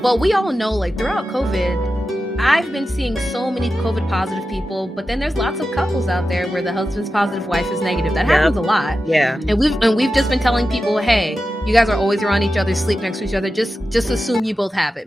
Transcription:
0.00 0.96 G3 medium
0.00 0.97 A3 medium
0.00 0.98 D4 medium
0.00 0.67 E4 medium
0.00 1.00 F#4 medium
0.00 1.43 A4 loud
0.16 0.28 B1 medium
0.71 0.88 B1 medium
0.87 0.95 E1 medium
0.96 1.09 E1 medium
0.96 1.36 G3 medium
0.96 1.37 A3 medium
0.96 1.37 D4 medium
0.96 1.38 F#4 medium
0.96 1.53 C#5 loud
1.40 2.02 B1 loud
1.40 1.76 G3 medium
1.40 1.77 A3 medium
1.40 1.78 D4 medium
1.40 1.78 A4 medium
1.54 2.04 B4 loud
1.77 3.12 G3 medium
1.77 3.13 A3 medium
1.81 3.14 D4 medium
1.81 3.15 F#5 medium
2.09 2.62 G4 medium
2.35 2.46 B1 medium
2.62 3.02 F#4 medium
2.89 3.05 B1 medium
3.04 3.13 E1 medium
3.14 3.27 A1 medium
3.14 3.54 G3 medium
3.14 3.55 B3 medium
3.14 3.56 C#4 medium
3.14 3.56 E4 loud
3.14 3.70 C#5 loud
3.57 4.20 E2 loud
3.57 3.94 G3 medium
3.57 3.95 B3 medium
3.57 3.96 C#4 medium
3.57 3.96 G4 loud
3.70 4.14 B4 medium
3.95 5.30 G3 medium
3.95 5.31 B3 medium
3.99 5.32 C#4 medium
3.99 5.33 E4 medium
4.14 4.26 A4 medium
4.27 5.04 A4 medium
4.52 4.64 E1 medium
5.07 5.24 E1 medium
5.22 5.31 A1 medium
5.33 5.45 A1 medium
5.33 5.73 G3 medium
5.33 5.74 B3 medium
5.33 5.74 C#4 medium
5.33 5.75 E4 loud
5.33 5.60 G4 loud
5.62 5.77 B4 loud
5.76 6.38 E2 loud
5.76 6.13 G3 medium
5.76 6.13 B3 medium
5.76 6.14 C#4 medium
5.76 5.89 A4 medium
5.80 6.15 G4 loud
5.89 6.32 G4 loud
6.15 6.68 G3 medium
6.15 6.69 B3 medium
6.15 6.69 C#4 medium
6.15 6.70 E4 medium
6.32 6.43 F#4 medium
6.44 7.21 G4 medium
6.69 7.22 G3 medium
6.69 7.22 B3 medium
6.69 7.23 C#4 medium
6.69 7.23 E4 medium
6.86 6.95 G1 medium
7.23 7.49 G3 loud
7.23 7.49 B3 medium
7.23 7.50 C#4 medium
7.23 7.51 E4 loud
7.50 7.64 E1 medium
7.50 7.90 G3 medium
7.50 7.91 A3 medium
7.50 7.92 D4 medium
7.50 7.92 F#4 loud
7.50 7.81 B4 loud
7.81 8.09 A4 medium
7.93 8.57 B1 loud
7.93 8.29 G3 medium
7.93 8.31 A3 medium
7.93 8.31 D4 medium
7.93 8.32 A4 loud
8.09 8.59 G4 medium
8.31 9.66 G3 medium
8.31 9.67 A3 medium
8.35 9.68 D4 medium
8.35 9.69 F#4 medium
8.63 9.40 B4 medium
8.89 9.00 B1 loud
9.44 9.60 B1 medium
9.59 9.67 E1 medium
9.69 9.82 E1 loud
9.69 10.09 G3 medium
9.69 10.10 A3 medium
9.69 10.10 D4 medium
9.69 10.11 F#4 loud
10.01 10.17 A4 medium
10.12 10.75 B1 loud
10.12 10.48 G3 medium
10.12 10.49 A3 medium
10.12 10.50 D4 medium
10.12 10.51 A4 loud
10.17 10.27 B4 medium
10.29 10.67 D5 loud
10.49 11.84 G3 medium
10.49 11.85 A3 medium
10.54 11.87 D4 medium
10.54 11.88 F#4 medium
10.71 10.81 E5 loud
10.83 11.32 D5 loud
11.07 11.18 B1 medium
11.36 11.75 B4 loud
11.61 11.78 B1 medium
11.76 11.85 E1 medium
11.88 12.00 A1 loud
11.88 12.28 G3 medium
11.88 12.28 B3 medium
11.88 12.29 C#4 medium
11.88 12.29 E4 medium
11.88 12.18 G4 loud
12.18 12.45 A4 medium
12.31 12.93 E2 loud
12.31 12.65 G3 medium
12.31 12.68 B3 medium
12.31 12.68 C#4 medium
12.31 12.69 G4 loud
12.44 12.71 G4 loud
12.66 14.02 G3 medium
12.66 14.03 B3 medium
12.71 14.04 C#4 medium
12.71 14.06 E4 medium
12.71 12.98 F#4 medium
12.98 13.76 E4 medium
13.25 13.36 E1 loud
13.80 13.97 E1 medium
13.95 14.04 A1 medium
14.05 14.18 A1 medium
14.05 14.40 G3 medium
14.05 14.40 B3 medium
14.05 14.40 C#4 medium
14.05 14.40 E4 loud
14.05 14.34 G4 loud
14.34 14.40 A4 loud

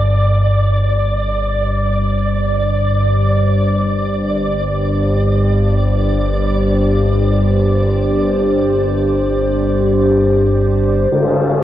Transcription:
0.00 11.11 G1 medium
0.00 11.12 G2 medium
0.00 11.63 D4 medium
0.00 11.63 G4 medium
0.00 11.63 C5 medium
0.00 11.14 D5 medium
11.12 11.63 G1 medium
11.12 11.63 G2 medium
11.12 tam-tam medium

